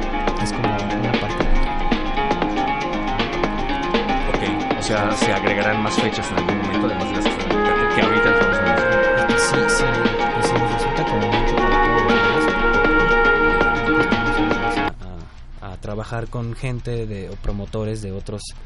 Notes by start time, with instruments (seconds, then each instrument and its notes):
Already playing: analog synth bass C#2
0.02 steel-string acoustic guitar C3, shaker
0.13 steel-string acoustic guitar C#3
0.27 steel-string acoustic guitar F3, kick, shaker
0.39 steel-string acoustic guitar G#2, shaker
0.53 steel-string acoustic guitar C3, shaker
0.64 steel-string acoustic guitar C#3, kick
0.79 steel-string acoustic guitar F3, shaker
0.90 steel-string acoustic guitar G#2, shaker
1.03 steel-string acoustic guitar C3, shaker
1.13 analog synth bass G#1, steel-string acoustic guitar C#3, snare
1.29 steel-string acoustic guitar F3, shaker
1.40 steel-string acoustic guitar G#2, kick, shaker
1.55 steel-string acoustic guitar C3, shaker
1.66 steel-string acoustic guitar C#3
1.80 steel-string acoustic guitar F3
1.91 steel-string acoustic guitar G#2, snare, shaker
2.05 steel-string acoustic guitar C3, shaker
2.17 steel-string acoustic guitar C#3
2.31 steel-string acoustic guitar F3, kick, shaker
2.42 steel-string acoustic guitar G#2, kick, shaker
2.51 shaker
2.56 steel-string acoustic guitar C3, shaker
2.59 shaker
2.67 steel-string acoustic guitar C#3
2.81 steel-string acoustic guitar F3, shaker
2.93 steel-string acoustic guitar G#2, shaker
3.07 steel-string acoustic guitar C3, shaker
3.18 analog synth bass G#1, steel-string acoustic guitar C#3, snare
3.32 steel-string acoustic guitar F3, shaker
3.43 steel-string acoustic guitar G#2, kick, shaker
3.58 steel-string acoustic guitar C3, shaker
3.69 steel-string acoustic guitar C#3
3.83 steel-string acoustic guitar F3, shaker
3.94 steel-string acoustic guitar G#2, snare, shaker
4.09 steel-string acoustic guitar C3, shaker
4.11 shaker
4.16 shaker
4.20 steel-string acoustic guitar C#3, shaker
4.25 shaker
4.29 shaker
4.34 steel-string acoustic guitar F3, kick, shaker
4.45 steel-string acoustic guitar G#2, shaker
4.60 steel-string acoustic guitar C3, shaker
4.71 steel-string acoustic guitar C#3, kick
4.85 steel-string acoustic guitar F3, shaker
4.96 steel-string acoustic guitar G#2, shaker
5.10 steel-string acoustic guitar C3, shaker
5.21 analog synth bass C#2, steel-string acoustic guitar C#3, snare
5.36 steel-string acoustic guitar F3, shaker
5.47 steel-string acoustic guitar G#2, kick, shaker
5.61 steel-string acoustic guitar C3, shaker
5.72 steel-string acoustic guitar C#3
5.87 steel-string acoustic guitar F3, shaker
5.94 steel-string acoustic guitar G#2, snare, shaker
5.98 shaker
6.12 steel-string acoustic guitar C3, shaker
6.23 steel-string acoustic guitar C#3
6.37 steel-string acoustic guitar F3, kick, shaker
6.48 analog synth bass C#2, steel-string acoustic guitar G#2, kick, shaker
6.63 steel-string acoustic guitar C3, shaker
6.74 steel-string acoustic guitar G#2
6.89 steel-string acoustic guitar C#4
7.00 steel-string acoustic guitar C4, shaker
7.14 steel-string acoustic guitar G#2, shaker
7.25 steel-string acoustic guitar C3, snare
7.39 steel-string acoustic guitar F3, shaker
7.50 analog synth bass C#2, steel-string acoustic guitar G#2, flute G#4, synth texture A#4 A#5, kick, shaker
7.65 steel-string acoustic guitar A#2, shaker
7.76 steel-string acoustic guitar C#3
7.90 steel-string acoustic guitar F3, shaker
8.01 steel-string acoustic guitar G#2, flute A#4, snare, shaker
8.15 steel-string acoustic guitar A#2, shaker
8.27 steel-string acoustic guitar C#3
8.41 steel-string acoustic guitar F3, kick, shaker
8.52 steel-string acoustic guitar G#2, flute C#5, shaker
8.66 steel-string acoustic guitar A#2, shaker
8.78 steel-string acoustic guitar C#3, flute C5, kick
8.92 steel-string acoustic guitar F3, shaker
9.03 steel-string acoustic guitar G#2, shaker
9.17 steel-string acoustic guitar A#2, shaker
9.28 analog synth bass G#1, steel-string acoustic guitar C#3, flute A#4, snare
9.42 steel-string acoustic guitar F3, shaker
9.54 steel-string acoustic guitar G#2, flute A#4, kick, shaker
9.68 steel-string acoustic guitar A#2, shaker
9.79 steel-string acoustic guitar C#3
9.93 steel-string acoustic guitar F3, shaker
10.05 steel-string acoustic guitar G#2, snare, shaker
10.19 steel-string acoustic guitar A#2, shaker
10.30 steel-string acoustic guitar C#3
10.44 steel-string acoustic guitar F3, kick, shaker
10.56 steel-string acoustic guitar G#2, kick, shaker
10.70 steel-string acoustic guitar A#2, shaker
10.81 steel-string acoustic guitar C#3
10.96 steel-string acoustic guitar F3, shaker
11.07 steel-string acoustic guitar G#2, shaker
11.21 steel-string acoustic guitar A#2, shaker
11.32 analog synth bass D#2, steel-string acoustic guitar C#3, snare
11.46 steel-string acoustic guitar F3, shaker
11.57 steel-string acoustic guitar A#2, flute F#4, kick, shaker
11.72 steel-string acoustic guitar C#3, shaker
11.83 steel-string acoustic guitar D#3
11.97 steel-string acoustic guitar F#3, shaker
12.08 steel-string acoustic guitar A#2, flute A#4, snare, shaker
12.14 snare
12.18 snare
12.23 steel-string acoustic guitar C#3, snare, shaker
12.26 snare
12.31 steel-string acoustic guitar D#3, flute A#4, snare
12.48 steel-string acoustic guitar F#3, kick, shaker
12.59 steel-string acoustic guitar A#2
12.73 steel-string acoustic guitar C#3, shaker
12.84 steel-string acoustic guitar D#3, kick
12.99 steel-string acoustic guitar F#3, shaker
13.10 steel-string acoustic guitar A#2, shaker
13.25 steel-string acoustic guitar C#3, shaker
13.36 analog synth bass D#2, steel-string acoustic guitar D#3
13.50 steel-string acoustic guitar F#3
13.61 steel-string acoustic guitar A#2, kick, shaker
13.75 steel-string acoustic guitar C#3, shaker
13.86 steel-string acoustic guitar D#3
14.00 steel-string acoustic guitar F#3, kick
14.12 steel-string acoustic guitar A#2, snare, shaker
14.26 steel-string acoustic guitar C#3, shaker
14.37 steel-string acoustic guitar D#3
14.51 steel-string acoustic guitar F#3, kick, shaker
14.62 steel-string acoustic guitar A#2
14.76 steel-string acoustic guitar C#3